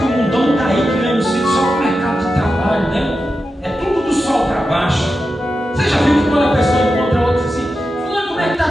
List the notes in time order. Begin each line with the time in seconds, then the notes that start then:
Already playing: A2 D4 G#4
0.08 E3 C4 A4 E5
0.28 C5
0.39 F5
0.48 E5
0.67 D5
0.86 C5
1.05 E5
1.24 F#2 F#3 C#4 A4 A5
1.44 C#6
1.64 B5
1.84 F#3 C#4 A4 A5
2.03 G#5
2.13 D4
2.24 F#5
2.43 E2 B3 E4 B4 G#5
3.04 B3 E5
3.25 D4
3.44 C#4 G#5
3.63 A2 C#4 E4 A4 A5
4.03 G#5
4.23 F#5
4.62 E5
4.81 D2 B3 F#4 B4 F#5
5.00 D5
5.20 E5
5.38 B3 F#4 B4 F#5
5.77 A5
5.96 D2 G#3 E4 B4 B5
6.36 G#5
6.55 C#2 A3 E4 A4 F#5
6.95 E5
7.14 E2 B3 E4 A4 B4
7.75 E2 B3 E4 G#4 E5
7.95 F#5
8.14 G#5
8.34 A2 E3 C#4 A4 A5